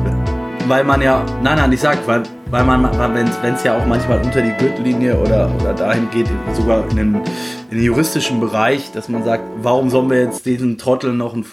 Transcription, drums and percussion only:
0.26 kick loud
0.26 closed hi-hat medium
0.60 snare loud
0.60 closed hi-hat loud
0.92 kick medium
0.92 closed hi-hat medium
1.27 closed hi-hat medium
1.57 kick loud
1.57 closed hi-hat medium
1.93 snare loud
1.93 closed hi-hat loud
2.25 closed hi-hat medium
2.59 kick loud
2.59 closed hi-hat medium
2.92 kick medium
2.92 closed hi-hat medium
3.26 snare loud
3.26 closed hi-hat loud
3.59 closed hi-hat medium
3.79 kick medium
3.94 closed hi-hat medium
4.12 kick loud
4.23 closed hi-hat medium
4.59 snare loud
4.59 closed hi-hat loud
4.91 closed hi-hat medium
5.13 kick medium
5.25 closed hi-hat medium
5.47 snare soft
5.59 kick medium
5.59 closed hi-hat medium
5.77 closed hi-hat medium
5.93 snare loud
5.93 closed hi-hat loud
6.25 kick medium
6.25 closed hi-hat medium
6.59 kick medium
6.59 closed hi-hat medium
6.90 kick loud
6.90 closed hi-hat medium
7.26 snare loud
7.26 closed hi-hat loud
7.58 closed hi-hat medium

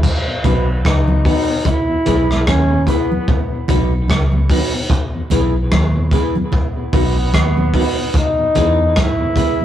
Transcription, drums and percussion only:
0.03 kick loud
0.03 crash loud
0.03 low conga medium
0.44 kick medium
0.44 closed hi-hat medium
0.44 low conga medium
0.84 kick loud
0.84 cross-stick loud
0.84 high conga medium
1.08 high conga medium
1.25 kick loud
1.25 open hi-hat medium
1.65 kick loud
1.65 hi-hat pedal medium
1.65 low conga medium
2.06 kick medium
2.06 closed hi-hat medium
2.06 low conga medium
2.31 cross-stick medium
2.47 kick loud
2.47 cross-stick loud
2.47 high conga medium
2.87 kick medium
2.87 closed hi-hat medium
2.87 low conga medium
3.11 high conga soft
3.28 kick loud
3.28 low conga medium
3.68 kick loud
3.68 closed hi-hat medium
3.68 low conga medium
4.08 kick loud
4.08 cross-stick loud
4.08 high conga medium
4.32 high conga soft
4.50 kick medium
4.50 open hi-hat medium
4.90 kick loud
4.90 hi-hat pedal medium
4.90 low conga medium
5.30 kick medium
5.30 closed hi-hat medium
5.30 low conga medium
5.71 kick loud
5.71 cross-stick loud
5.71 high conga medium
6.11 kick loud
6.11 closed hi-hat medium
6.11 low conga medium
6.35 high conga soft
6.52 kick loud
6.52 low conga medium
6.93 kick loud
6.93 open hi-hat medium
6.93 low conga medium
7.33 kick loud
7.33 cross-stick loud
7.33 hi-hat pedal medium
7.33 high conga medium
7.57 high conga soft
7.74 kick medium
7.74 open hi-hat medium
8.14 kick loud
8.14 hi-hat pedal medium
8.14 low conga medium
8.55 kick medium
8.55 closed hi-hat medium
8.55 low conga medium
8.96 kick loud
8.96 cross-stick loud
8.96 high conga medium
9.36 kick medium
9.36 closed hi-hat medium
9.36 low conga medium
9.61 high conga soft

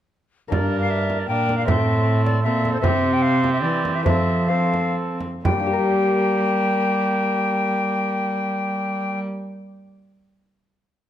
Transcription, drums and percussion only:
0.52 frame drum medium
1.10 frame drum soft
1.49 frame drum soft
1.68 frame drum medium
2.27 frame drum soft
2.65 frame drum soft
2.84 frame drum medium
3.44 frame drum soft
3.85 frame drum soft
4.06 frame drum medium
4.74 frame drum soft
5.21 frame drum soft
5.45 frame drum medium

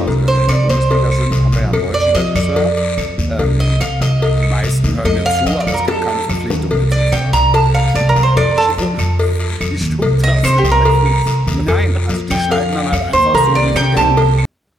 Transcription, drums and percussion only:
0.08 cowbell medium
0.08 long guiro medium
0.49 cowbell medium
0.49 short guiro medium
0.49 claves medium
0.70 cowbell medium
0.70 short guiro medium
0.90 cowbell loud
0.90 long guiro medium
1.12 claves medium
1.32 cowbell medium
1.32 short guiro medium
1.52 cowbell medium
1.52 short guiro medium
1.73 cowbell loud
1.73 long guiro medium
1.73 claves medium
2.15 cowbell medium
2.15 short guiro medium
2.36 cowbell medium
2.36 short guiro medium
2.36 claves medium
2.56 cowbell loud
2.56 long guiro medium
2.77 cowbell medium
2.98 cowbell medium
2.98 short guiro medium
2.98 claves medium
3.19 short guiro medium
3.39 cowbell loud
3.39 long guiro medium
3.80 cowbell medium
3.80 short guiro medium
3.80 claves medium
4.02 cowbell medium
4.02 short guiro medium
4.22 cowbell loud
4.22 long guiro medium
4.43 claves medium
4.64 cowbell medium
4.64 short guiro medium
4.84 cowbell medium
4.84 short guiro medium
5.05 cowbell loud
5.05 long guiro medium
5.05 claves medium
5.46 cowbell medium
5.46 short guiro medium
5.67 cowbell medium
5.67 short guiro medium
5.67 claves medium
5.88 cowbell loud
5.88 high bongo loud
5.88 long guiro medium
6.09 cowbell medium
6.29 cowbell medium
6.29 short guiro medium
6.29 claves medium
6.50 low bongo medium
6.50 short guiro medium
6.71 cowbell loud
6.71 long guiro medium
7.12 cowbell medium
7.12 short guiro medium
7.12 claves medium
7.33 cowbell medium
7.33 short guiro medium
7.54 cowbell loud
7.54 long guiro medium
7.75 claves medium
7.95 cowbell medium
7.95 short guiro medium
8.16 cowbell medium
8.16 short guiro medium
8.37 cowbell loud
8.37 long guiro medium
8.37 claves medium
8.78 cowbell medium
8.78 short guiro medium
8.99 cowbell medium
8.99 short guiro medium
8.99 claves medium
9.19 cowbell loud
9.19 long guiro medium
9.40 cowbell medium
9.61 cowbell medium
9.61 short guiro medium
9.61 claves medium
9.82 short guiro medium
10.02 cowbell loud
10.02 long guiro medium
10.44 cowbell medium
10.44 short guiro medium
10.44 claves medium
10.65 cowbell medium
10.65 short guiro medium
10.85 cowbell loud
10.85 long guiro medium
11.06 claves medium
11.27 cowbell medium
11.27 short guiro medium
11.47 cowbell medium
11.47 short guiro medium
11.68 cowbell loud
11.68 long guiro medium
11.68 claves medium
12.09 cowbell medium
12.09 short guiro medium
12.30 cowbell medium
12.30 short guiro medium
12.30 claves medium
12.51 cowbell loud
12.51 long guiro medium
12.73 cowbell medium
12.93 cowbell medium
12.93 short guiro medium
12.93 claves medium
13.13 short guiro medium
13.34 cowbell loud
13.34 long guiro medium
13.76 cowbell medium
13.76 short guiro medium
13.76 claves medium
13.97 cowbell medium
13.97 short guiro medium
14.17 cowbell loud
14.17 long guiro medium
14.38 claves medium

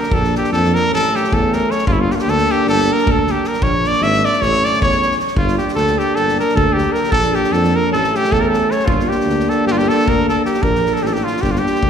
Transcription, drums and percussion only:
0.03 snare soft
0.11 kick medium
0.24 snare soft
0.35 snare soft
0.44 snare soft
0.53 snare soft
0.64 snare soft
0.75 snare soft
0.93 snare soft
1.04 snare soft
1.15 snare soft
1.24 snare soft
1.32 kick medium
1.53 snare soft
1.71 snare soft
1.78 snare soft
1.87 kick medium
2.10 snare soft
2.19 snare soft
2.28 snare soft
2.38 snare soft
2.49 snare soft
2.67 snare soft
2.78 snare soft
2.98 snare soft
3.07 kick medium
3.27 snare soft
3.44 snare soft
3.53 snare soft
3.62 kick medium
3.84 snare soft
3.93 snare soft
4.02 snare soft
4.13 snare soft
4.25 snare soft
4.33 snare soft
4.42 kick medium
4.42 snare soft
4.53 snare soft
4.65 snare soft
4.73 snare soft
4.82 kick medium
4.91 snare soft
5.02 snare soft
5.11 snare soft
5.19 snare soft
5.27 snare soft
5.37 kick medium
5.48 snare soft
5.58 snare soft
5.68 snare soft
5.77 snare soft
5.87 snare soft
5.99 snare soft
6.16 snare soft
6.28 snare soft
6.39 snare soft
6.49 snare soft
6.57 kick medium
6.78 snare soft
6.94 snare soft
7.04 snare soft
7.12 kick medium
7.22 snare soft
7.34 snare soft
7.44 snare soft
7.53 snare soft
7.64 snare soft
7.93 snare soft
8.03 snare soft
8.14 snare soft
8.24 snare soft
8.32 kick medium
8.53 snare soft
8.71 snare soft
8.79 snare soft
8.88 kick medium
8.99 snare soft
9.11 snare soft
9.20 snare soft
9.29 snare soft
9.39 snare soft
9.50 snare soft
9.67 snare soft
9.79 snare soft
9.89 snare soft
9.99 snare soft
10.08 kick medium
10.29 snare soft
10.45 snare soft
10.54 snare soft
10.63 kick medium
10.75 snare soft
10.86 snare soft
10.96 snare soft
11.05 snare soft
11.15 snare soft
11.27 snare soft
11.37 snare soft
11.43 kick medium
11.43 snare soft
11.55 snare soft
11.66 snare soft
11.75 snare soft
11.83 kick medium

